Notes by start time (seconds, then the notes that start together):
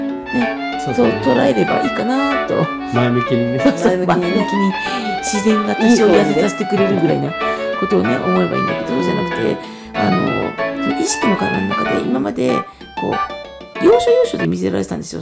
0.09 B2
0.26 A5
0.40 C#3 A3 E4 C#5 G5 A5
0.58 F5
0.72 D3 F#5
0.89 G5
1.03 D3 A3 D4 F#4 D5 F#5 A5
1.21 A#5
1.36 A2 A5
1.53 G5
1.67 D3 A3 D4 F#4 D5 F#5
1.84 D4 F#4 E5
1.99 D3 F#5
2.15 E5
2.31 D3 A3 D4 F#4 D5 F#5
2.47 C#5
2.63 C#3 D5
2.80 F#4
2.94 G2 A3 F#4 A4 D5 F#5
3.11 D5
3.26 A2 C#5
3.58 E3 A3 C#4 E4 C#5 A5
3.90 E2
4.22 E3 A3 C#4 E4 C#5 A5 C#6
4.38 C#4 E4 A#5
4.54 G2 B5
4.71 A5
4.85 D3 G3 B3 G4 D5 G5
5.02 F#5
5.17 D3 G5
5.34 B4
5.49 D3 G3 B3 G4 D5 G5
5.66 G5
5.80 A2 A5
5.98 G5
6.12 E3 A3 C#4 E4 C#5 F#5 A5
6.30 F5
6.44 E2 E5
6.61 F#5
6.76 E3 A3 C#4 E4 C#5 E5 A5
6.93 G5
7.09 D3 F#5
7.26 E5
7.40 D3 A3 D4 F#4 D5 F#5
7.58 C#5
7.72 A2 D5
7.90 F#4
8.04 D3 A3 D4 F#4 A4 D5 F#5
8.20 D4 F#4 D5
8.36 E2 E5
8.52 D5
8.67 E3 G#3 B3 E4 B4 C#5 G#5
8.84 B4
8.99 B2
9.31 E3 G#3 B3 E4 B4 G#5
9.48 B3 E4
9.64 A2
9.94 E3 A3 C#4 E4 C#5 F#5 A5
10.11 C#4 E4 D#5
10.27 E2 E5
10.44 A4
10.58 E3 A3 C#4 E4 C#5 A5
10.75 C#4 E4 E5
10.90 D3 F#5
11.08 A5
11.21 D3 A3 D4 F#4 D5 F#5 B5
11.38 G#5
11.54 A2 A5
11.70 D5
11.85 D3 A3 D4 F#4 D5 F#5
12.01 D4 F#4
12.48 B3 G4 D5 G5
12.81 G5
12.97 A5
13.12 B3 G4 D5 F#5 G5
13.30 D5
13.44 C#5
13.60 D5
13.75 A3 E4 C#5 E5 A5
13.92 F5
14.07 E5
14.24 D5
14.39 A3 E4 C#5 A5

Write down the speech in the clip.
ね。そそうね捉えればいいかなと。前向きにね。そうそう前向きにね。前向きに自然が私を痩せさせてくれるぐらいなことをね、思えばいいんだけど、そうじゃなくて、あの、その意識の会話の中で、今まで、こう、要所要所で見せられてたんですよ。